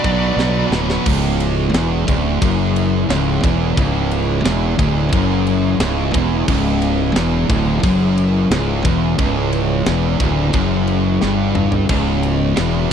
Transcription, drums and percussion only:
0.04 kick medium
0.04 crash medium
0.39 snare medium
0.72 snare medium
0.90 snare loud
1.06 kick loud
1.06 crash loud
1.40 ride medium
1.74 snare loud
1.74 ride loud
2.08 kick loud
2.08 ride medium
2.42 kick loud
2.42 ride loud
2.76 ride medium
3.10 snare loud
3.10 ride loud
3.44 kick loud
3.44 ride medium
3.77 kick loud
3.77 ride loud
4.11 ride medium
4.45 snare loud
4.45 ride loud
4.79 kick loud
4.79 ride medium
5.13 kick loud
5.13 ride loud
5.47 ride medium
5.80 snare loud
5.80 ride loud
6.14 kick loud
6.14 ride medium
6.48 kick loud
6.48 crash loud
6.82 ride medium
7.16 snare loud
7.16 ride loud
7.49 kick loud
7.49 ride medium
7.83 kick loud
7.83 ride loud
8.18 ride medium
8.51 snare loud
8.51 ride loud
8.85 kick loud
8.85 ride medium
9.18 kick loud
9.18 ride loud
9.53 ride medium
9.86 snare loud
9.86 ride loud
10.20 kick loud
10.20 ride medium
10.53 kick loud
10.53 ride loud
10.87 ride medium
11.22 snare medium
11.55 mid tom loud
11.72 floor tom medium
11.89 kick loud
11.89 crash loud
12.23 ride medium
12.57 snare loud
12.57 ride loud

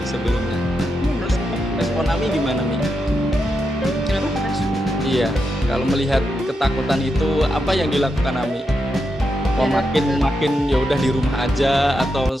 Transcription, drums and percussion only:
0.02 crash medium
0.28 kick loud
0.28 crash medium
0.53 crash medium
0.79 snare loud
0.79 crash medium
1.04 kick medium
1.04 crash medium
1.30 kick loud
1.30 crash medium
1.56 crash medium
1.81 snare loud
1.81 crash medium
2.06 kick loud
2.06 crash medium
2.31 crash medium
2.57 crash medium
2.82 snare loud
2.82 crash medium
3.08 kick medium
3.08 crash medium
3.33 kick loud
3.33 crash medium
3.59 crash medium
3.84 snare loud
3.84 crash medium
4.09 kick medium
4.09 crash loud
4.35 snare medium
4.48 snare medium
4.60 snare medium
4.73 snare medium
4.86 snare medium
4.99 snare medium
5.12 snare loud
5.24 snare medium
5.36 kick loud
5.36 crash loud
5.36 crash medium
5.62 kick loud
5.62 crash medium
5.88 snare loud
5.88 crash medium
6.13 kick loud
6.13 crash medium
6.39 crash medium
6.65 kick loud
6.65 crash medium
6.90 snare loud
6.90 crash medium
7.16 kick loud
7.16 crash medium
7.41 kick loud
7.41 crash medium
7.67 crash medium
7.92 snare loud
7.92 crash medium
8.17 kick loud
8.17 crash medium
8.43 crash medium
8.69 kick loud
8.69 crash medium
8.94 snare loud
8.94 crash medium
9.20 kick loud
9.20 crash medium
9.45 kick loud
9.45 crash medium
9.71 crash medium
9.95 snare loud
9.95 crash medium
10.21 kick loud
10.21 crash medium
10.47 crash medium
10.72 kick loud
10.72 crash medium
10.97 snare loud
10.97 crash medium
11.23 kick loud
11.23 crash medium
11.49 kick loud
11.49 crash medium
11.74 crash medium
12.00 snare loud
12.00 crash medium
12.25 kick loud
12.25 crash medium

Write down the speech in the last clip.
sebelumnya iya Terus, respon Ami gimana Mi? kenapa res? iya kalau melihat ketakutan itu apa yang dilakukan Ami? apa ya, makin betul. makin ya udah di rumah aja atau